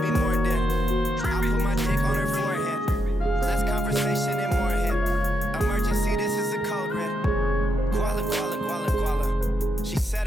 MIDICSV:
0, 0, Header, 1, 4, 480
1, 0, Start_track
1, 0, Tempo, 669643
1, 1367, Time_signature, 3, 2, 24, 8
1, 7154, End_track
2, 0, Start_track
2, 0, Title_t, "Oboe"
2, 0, Program_c, 0, 68
2, 0, Note_on_c, 0, 73, 101
2, 390, Note_on_c, 0, 72, 98
2, 400, Note_off_c, 0, 73, 0
2, 862, Note_on_c, 0, 70, 85
2, 873, Note_off_c, 0, 72, 0
2, 1245, Note_off_c, 0, 70, 0
2, 1334, Note_on_c, 0, 73, 100
2, 1822, Note_on_c, 0, 75, 94
2, 1833, Note_off_c, 0, 73, 0
2, 2126, Note_off_c, 0, 75, 0
2, 2300, Note_on_c, 0, 77, 102
2, 2765, Note_off_c, 0, 77, 0
2, 2791, Note_on_c, 0, 77, 110
2, 3515, Note_on_c, 0, 73, 104
2, 3526, Note_off_c, 0, 77, 0
2, 4003, Note_on_c, 0, 68, 82
2, 4014, Note_off_c, 0, 73, 0
2, 4237, Note_on_c, 0, 70, 99
2, 4248, Note_off_c, 0, 68, 0
2, 4953, Note_on_c, 0, 72, 90
2, 4963, Note_off_c, 0, 70, 0
2, 5191, Note_on_c, 0, 73, 85
2, 5202, Note_off_c, 0, 72, 0
2, 5492, Note_off_c, 0, 73, 0
2, 5677, Note_on_c, 0, 72, 88
2, 6857, Note_off_c, 0, 72, 0
2, 7154, End_track
3, 0, Start_track
3, 0, Title_t, "Ambient pad"
3, 0, Program_c, 1, 92
3, 0, Note_on_c, 1, 51, 80
3, 0, Note_on_c, 1, 58, 71
3, 0, Note_on_c, 1, 66, 90
3, 1339, Note_off_c, 1, 51, 0
3, 1339, Note_off_c, 1, 66, 0
3, 1340, Note_off_c, 1, 58, 0
3, 1361, Note_on_c, 1, 56, 69
3, 1368, Note_on_c, 1, 49, 78
3, 1370, Note_on_c, 1, 65, 84
3, 2789, Note_off_c, 1, 56, 0
3, 2812, Note_on_c, 1, 58, 72
3, 4218, Note_off_c, 1, 49, 0
3, 4219, Note_off_c, 1, 65, 0
3, 4235, Note_off_c, 1, 58, 0
3, 4244, Note_on_c, 1, 51, 85
3, 4246, Note_on_c, 1, 56, 68
3, 4247, Note_on_c, 1, 48, 89
3, 7102, Note_off_c, 1, 51, 0
3, 7103, Note_off_c, 1, 48, 0
3, 7103, Note_off_c, 1, 56, 0
3, 7154, End_track
4, 0, Start_track
4, 0, Title_t, "Handpan"
4, 0, Program_c, 2, 114
4, 0, Note_on_c, 2, 51, 91
4, 62, Note_on_c, 2, 58, 75
4, 169, Note_off_c, 2, 58, 0
4, 171, Note_on_c, 2, 70, 72
4, 409, Note_off_c, 2, 70, 0
4, 413, Note_on_c, 2, 58, 82
4, 648, Note_on_c, 2, 66, 69
4, 650, Note_off_c, 2, 51, 0
4, 650, Note_off_c, 2, 58, 0
4, 887, Note_off_c, 2, 66, 0
4, 1013, Note_on_c, 2, 58, 60
4, 1124, Note_off_c, 2, 58, 0
4, 1124, Note_on_c, 2, 70, 66
4, 1256, Note_off_c, 2, 70, 0
4, 1258, Note_on_c, 2, 58, 66
4, 1363, Note_on_c, 2, 56, 81
4, 1365, Note_on_c, 2, 49, 92
4, 1367, Note_off_c, 2, 58, 0
4, 1495, Note_on_c, 2, 68, 72
4, 1496, Note_off_c, 2, 56, 0
4, 1605, Note_off_c, 2, 68, 0
4, 1610, Note_on_c, 2, 56, 74
4, 1848, Note_off_c, 2, 56, 0
4, 1849, Note_on_c, 2, 68, 74
4, 2088, Note_off_c, 2, 68, 0
4, 2090, Note_off_c, 2, 49, 0
4, 2093, Note_on_c, 2, 56, 68
4, 2330, Note_off_c, 2, 56, 0
4, 2334, Note_on_c, 2, 68, 82
4, 2570, Note_off_c, 2, 68, 0
4, 2571, Note_on_c, 2, 56, 70
4, 2802, Note_on_c, 2, 49, 93
4, 2809, Note_off_c, 2, 56, 0
4, 2814, Note_on_c, 2, 68, 82
4, 2941, Note_off_c, 2, 68, 0
4, 2953, Note_on_c, 2, 56, 74
4, 3054, Note_off_c, 2, 56, 0
4, 3062, Note_on_c, 2, 68, 70
4, 3294, Note_off_c, 2, 68, 0
4, 3294, Note_on_c, 2, 56, 84
4, 3528, Note_off_c, 2, 49, 0
4, 3530, Note_off_c, 2, 56, 0
4, 3534, Note_on_c, 2, 65, 77
4, 3770, Note_off_c, 2, 65, 0
4, 3904, Note_on_c, 2, 56, 66
4, 4010, Note_off_c, 2, 56, 0
4, 4016, Note_on_c, 2, 68, 73
4, 4142, Note_off_c, 2, 68, 0
4, 4142, Note_on_c, 2, 56, 70
4, 4231, Note_off_c, 2, 56, 0
4, 4239, Note_on_c, 2, 56, 101
4, 4381, Note_on_c, 2, 68, 74
4, 4485, Note_off_c, 2, 56, 0
4, 4489, Note_off_c, 2, 68, 0
4, 4494, Note_on_c, 2, 56, 81
4, 4730, Note_off_c, 2, 56, 0
4, 4738, Note_on_c, 2, 68, 79
4, 4973, Note_off_c, 2, 68, 0
4, 4977, Note_on_c, 2, 56, 76
4, 5212, Note_off_c, 2, 56, 0
4, 5216, Note_on_c, 2, 68, 84
4, 5452, Note_off_c, 2, 68, 0
4, 5456, Note_on_c, 2, 56, 71
4, 5671, Note_off_c, 2, 56, 0
4, 5679, Note_on_c, 2, 56, 94
4, 5696, Note_on_c, 2, 68, 90
4, 5818, Note_off_c, 2, 56, 0
4, 5823, Note_off_c, 2, 68, 0
4, 5826, Note_on_c, 2, 56, 72
4, 5932, Note_off_c, 2, 56, 0
4, 5937, Note_on_c, 2, 68, 77
4, 6170, Note_on_c, 2, 56, 74
4, 6173, Note_off_c, 2, 68, 0
4, 6408, Note_on_c, 2, 68, 80
4, 6410, Note_off_c, 2, 56, 0
4, 6649, Note_off_c, 2, 68, 0
4, 6787, Note_on_c, 2, 56, 60
4, 6892, Note_on_c, 2, 68, 65
4, 6894, Note_off_c, 2, 56, 0
4, 7020, Note_on_c, 2, 56, 72
4, 7023, Note_off_c, 2, 68, 0
4, 7119, Note_off_c, 2, 56, 0
4, 7125, Note_on_c, 2, 49, 83
4, 7128, Note_on_c, 2, 56, 81
4, 7154, Note_off_c, 2, 49, 0
4, 7154, Note_off_c, 2, 56, 0
4, 7154, End_track
0, 0, End_of_file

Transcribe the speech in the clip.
be more dead. I put my dick on her forehead. Less conversation and more head. Emergency, this is a code red. Guala, guala, guala, guala. She said